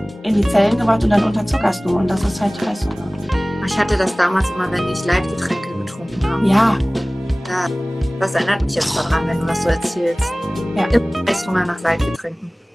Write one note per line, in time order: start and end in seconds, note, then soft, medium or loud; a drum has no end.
0.00 0.36 F3 medium
0.00 0.40 F3 medium
0.00 0.40 G#3 medium
0.00 0.36 D#4 medium
0.00 0.40 D#4 medium
0.00 0.37 G4 medium
0.00 0.37 G#4 medium
0.00 0.40 A#4 medium
0.00 0.45 B4 medium
0.00 0.41 C5 medium
0.00 0.45 F5 medium
0.00 0.40 G5 medium
0.09 closed hi-hat medium
0.29 0.42 G#1 medium
0.29 snare soft
0.29 closed hi-hat soft
0.29 shaker soft
0.42 1.70 A#1 loud
0.42 1.81 A#2 medium
0.42 1.81 F3 medium
0.42 1.85 G#3 medium
0.42 1.86 A#3 medium
0.42 1.85 C#4 medium
0.42 1.82 C#4 medium
0.42 1.82 D#4 medium
0.42 1.17 C#5 medium
0.42 kick loud
0.42 closed hi-hat medium
0.42 shaker medium
0.46 1.82 G#4 medium
0.46 1.83 C#5 medium
0.64 shaker soft
0.78 snare soft
0.78 closed hi-hat medium
0.78 shaker soft
1.01 kick medium
1.01 closed hi-hat soft
1.01 shaker soft
1.14 1.27 D#5 medium
1.14 finger snap medium
1.14 snare medium
1.14 closed hi-hat medium
1.14 shaker medium
1.38 closed hi-hat soft
1.38 shaker soft
1.51 2.93 F5 medium
1.51 kick loud
1.51 closed hi-hat medium
1.51 shaker soft
1.74 closed hi-hat soft
1.74 shaker soft
1.87 2.25 F1 loud
1.87 3.30 F3 medium
1.87 3.25 F3 medium
1.87 3.30 G#3 medium
1.87 3.26 C4 medium
1.87 3.30 D#4 medium
1.87 3.27 G4 medium
1.87 3.30 G5 medium
1.87 closed hi-hat medium
1.87 shaker medium
1.91 3.27 G#4 medium
1.91 3.28 D#5 medium
2.09 closed hi-hat soft
2.09 shaker soft
2.23 2.56 G1 medium
2.23 kick medium
2.23 closed hi-hat medium
2.23 shaker soft
2.45 closed hi-hat soft
2.45 shaker soft
2.59 finger snap medium
2.59 snare loud
2.59 closed hi-hat medium
2.59 shaker medium
2.82 2.95 G#1 medium
2.82 kick medium
2.82 shaker soft
2.96 3.29 G1 medium
2.96 open hi-hat soft
2.96 shaker soft
3.18 snare soft
3.18 closed hi-hat soft
3.18 shaker soft
3.29 3.97 F1 medium
3.29 6.18 F3 medium
3.29 4.70 F3 medium
3.29 6.18 G#3 medium
3.29 4.70 C4 medium
3.29 6.18 D#4 medium
3.29 6.18 A#4 medium
3.29 3.33 C5 medium
3.29 6.19 G5 medium
3.29 kick loud
3.29 crash medium
3.34 4.71 D#4 medium
3.34 4.72 G#4 medium
3.34 3.67 A#4 medium
3.34 4.72 A#4 medium
3.34 4.71 G5 medium
3.70 4.44 G#4 medium
3.70 closed hi-hat medium
3.91 kick medium
3.91 closed hi-hat soft
4.06 snare medium
4.06 closed hi-hat medium
4.40 4.50 G#1 soft
4.40 4.78 C5 medium
4.40 kick medium
4.40 closed hi-hat medium
4.64 4.96 G#1 medium
4.64 closed hi-hat soft
4.76 6.15 C3 medium
4.76 6.14 F3 medium
4.76 6.15 D#4 medium
4.76 6.16 G4 medium
4.76 6.16 G#4 medium
4.76 5.11 D#5 medium
4.76 closed hi-hat medium
4.80 6.16 A#4 medium
4.99 closed hi-hat soft
5.12 5.33 D#2 medium
5.12 5.47 C#5 medium
5.12 kick medium
5.12 closed hi-hat medium
5.34 5.48 F2 medium
5.34 closed hi-hat soft
5.49 5.59 G2 soft
5.49 6.18 C5 medium
5.49 snare loud
5.49 closed hi-hat medium
5.73 5.84 G2 medium
5.87 closed hi-hat medium
6.08 6.21 A#1 medium
6.08 snare soft
6.08 closed hi-hat soft
6.21 7.48 C2 loud
6.21 7.59 C3 medium
6.21 9.08 C3 medium
6.21 9.07 G3 medium
6.21 9.07 A#3 medium
6.21 7.59 C4 medium
6.21 9.07 E4 medium
6.21 7.60 E4 medium
6.21 7.61 G4 medium
6.21 7.63 A#4 medium
6.21 kick loud
6.21 closed hi-hat medium
6.25 7.61 A#4 medium
6.59 snare soft
6.59 closed hi-hat medium
6.80 kick medium
6.80 closed hi-hat soft
6.95 snare loud
6.95 closed hi-hat medium
7.30 kick medium
7.30 closed hi-hat medium
7.53 closed hi-hat soft
7.66 9.04 C3 medium
7.66 9.04 C4 medium
7.66 9.05 E4 medium
7.66 9.05 G4 medium
7.66 closed hi-hat medium
7.70 9.06 A#4 medium
8.01 kick medium
8.01 closed hi-hat medium
8.23 closed hi-hat soft
8.38 snare loud
8.38 closed hi-hat medium
8.60 8.73 C#2 medium
8.60 kick medium
8.76 9.12 G1 medium
8.76 closed hi-hat medium
8.97 closed hi-hat soft
9.10 9.75 F1 loud
9.10 10.48 F3 medium
9.10 11.97 F3 medium
9.10 11.97 G#3 medium
9.10 11.97 D#4 medium
9.10 10.49 D#4 medium
9.10 10.50 G#4 medium
9.10 11.97 A#4 medium
9.10 9.45 A#4 medium
9.10 11.97 G5 medium
9.10 10.49 G5 medium
9.10 kick loud
9.10 closed hi-hat medium
9.10 shaker medium
9.15 10.50 A#4 medium
9.33 closed hi-hat soft
9.33 shaker soft
9.47 10.22 G#4 medium
9.47 closed hi-hat medium
9.69 kick medium
9.69 closed hi-hat soft
9.69 shaker medium
9.82 finger snap medium
9.82 snare loud
9.82 closed hi-hat medium
9.82 shaker medium
10.06 closed hi-hat soft
10.06 shaker soft
10.19 10.28 G#1 soft
10.19 10.78 C5 medium
10.19 kick loud
10.19 closed hi-hat medium
10.42 10.74 G#1 medium
10.42 closed hi-hat soft
10.42 shaker soft
10.54 11.93 F3 medium
10.54 11.93 D#4 medium
10.54 11.94 G4 medium
10.54 11.94 G#4 medium
10.54 closed hi-hat medium
10.54 shaker medium
10.59 11.95 A#4 medium
10.77 11.14 C#5 medium
10.77 closed hi-hat soft
10.77 shaker soft
10.90 11.11 D#2 medium
10.90 kick medium
10.90 closed hi-hat medium
11.12 11.27 F2 medium
11.12 11.20 D#5 medium
11.12 closed hi-hat soft
11.12 shaker soft
11.27 11.38 G#1 soft
11.27 11.83 F5 medium
11.27 finger snap medium
11.27 snare loud
11.27 closed hi-hat medium
11.27 shaker medium
11.49 11.63 G#1 medium
11.49 shaker soft
11.65 closed hi-hat medium
11.83 12.01 D#5 medium
11.83 closed hi-hat soft
11.83 shaker soft
11.87 11.99 G#1 medium
11.87 snare soft
11.99 12.16 A#1 loud
11.99 12.16 A#2 medium
11.99 12.16 F3 medium
11.99 12.16 G#3 medium
11.99 12.16 A#3 medium
11.99 12.16 C#4 medium
11.99 12.16 D#4 medium
11.99 12.16 G#4 medium
11.99 12.16 C#5 loud
11.99 kick medium
11.99 closed hi-hat medium
11.99 shaker medium
12.04 12.16 C#5 medium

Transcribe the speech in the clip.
in die Zellen gebracht und dann unterzuckerst du. Und das ist halt Heißhunger. Ich hatte das damals immer, wenn ich Leitgetränke getrunken habe. Ja, Da, das erinnert mich jetzt daran, wenn du das so erzählst. Ja. Immer Heißhunger nach Leitgetränken.